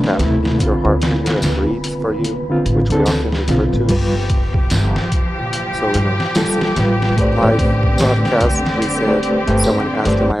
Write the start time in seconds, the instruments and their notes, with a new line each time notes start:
Already playing: reed electric piano C3 A3 D4, synth texture B3 B4
0.04 snare
0.19 upright bass D2, reed electric piano C3 A3 E4, snare, closed hi-hat
0.45 snare
0.59 reed electric piano D3 C4, kick, closed hi-hat
0.63 reed electric piano F4
0.85 upright bass D2
1.02 snare, closed hi-hat
1.26 snare, closed hi-hat
1.42 upright bass D2, snare, closed hi-hat, tambourine
1.84 closed hi-hat
2.24 closed hi-hat
2.49 reed electric piano D3 C4 F4
2.65 upright bass A1, closed hi-hat
2.90 upright bass D2, reed electric piano D3 C4 A4, closed hi-hat
3.06 snare, closed hi-hat, tambourine
3.32 snare
3.48 upright bass C2, reed electric piano D3 C4 F4, snare, closed hi-hat
3.73 upright bass A1
3.89 upright bass G1, string section F3 G4, reed electric piano G3 F4 B4, kick, closed hi-hat, crash
4.30 kick, closed hi-hat
4.54 kick
4.70 upright bass G1, snare, closed hi-hat, tambourine
4.96 snare
5.12 kick, closed hi-hat
5.53 closed hi-hat
5.94 upright bass G2, closed hi-hat
6.20 snare
6.35 reed electric piano G3 F4 A4, snare, closed hi-hat, tambourine
6.61 snare
6.76 upright bass A1, reed electric piano G3 F4 B4, snare, closed hi-hat
7.02 snare
7.17 string section D3 C4, reed electric piano A3 G4 B4 C5, kick, closed hi-hat
7.21 reed electric piano D5
7.42 upright bass A1
7.59 kick, closed hi-hat
7.83 kick
7.98 upright bass A1, snare, closed hi-hat, tambourine
8.25 snare
8.41 kick, closed hi-hat
8.66 snare
8.82 closed hi-hat
9.06 reed electric piano A3 G4 B4 C5 D5
9.23 closed hi-hat
9.47 upright bass G1, reed electric piano A3 G4 B4 C5 G5, closed hi-hat
9.64 tambourine
10.05 upright bass G1, reed electric piano A3 G4 B4 C5 D5, snare, closed hi-hat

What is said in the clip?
that beats your heart for you and breathes for you, which we often refer to. So, in a recent live broadcast, we said, someone asked, Am I